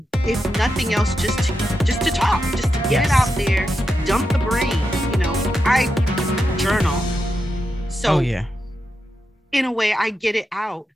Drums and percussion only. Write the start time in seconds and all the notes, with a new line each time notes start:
0.14 kick, closed hi-hat
0.24 high bongo
0.34 open hi-hat
0.45 closed hi-hat, high bongo
0.55 kick, clap, closed hi-hat
0.76 open hi-hat, high bongo
0.86 closed hi-hat
0.97 kick, closed hi-hat, high bongo
1.18 open hi-hat
1.28 closed hi-hat, high bongo
1.39 kick, clap, closed hi-hat
1.49 high bongo
1.59 open hi-hat
1.70 closed hi-hat
1.80 kick, closed hi-hat, high bongo
2.01 open hi-hat, high bongo
2.11 closed hi-hat
2.22 kick, clap, closed hi-hat
2.32 high bongo
2.43 open hi-hat
2.53 closed hi-hat, high bongo
2.64 kick, closed hi-hat
2.74 clap
2.84 open hi-hat, high bongo
2.95 closed hi-hat
3.05 kick, clap, closed hi-hat, high bongo
3.26 open hi-hat
3.36 open hi-hat, high bongo
3.47 kick, closed hi-hat
3.57 high bongo
3.68 open hi-hat
3.78 closed hi-hat
3.89 kick, clap, closed hi-hat, high bongo
4.09 open hi-hat, high bongo
4.20 closed hi-hat
4.30 kick, closed hi-hat
4.41 high bongo
4.51 open hi-hat
4.61 high bongo
4.72 kick, clap, closed hi-hat
4.93 open hi-hat, high bongo
5.03 closed hi-hat
5.14 kick, closed hi-hat, high bongo
5.34 open hi-hat
5.45 closed hi-hat, high bongo
5.55 kick, clap, closed hi-hat
5.66 high bongo
5.76 open hi-hat
5.86 closed hi-hat
5.97 kick, closed hi-hat, high bongo
6.07 clap
6.18 open hi-hat, high bongo
6.28 closed hi-hat
6.39 kick, clap, closed hi-hat
6.49 high bongo
6.59 open hi-hat
6.70 open hi-hat, high bongo
6.80 kick, crash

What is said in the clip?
if nothing else, just to just to talk, just to get yes. it out there, dump the brain. You know, I journal. So oh, yeah in a way I get it out.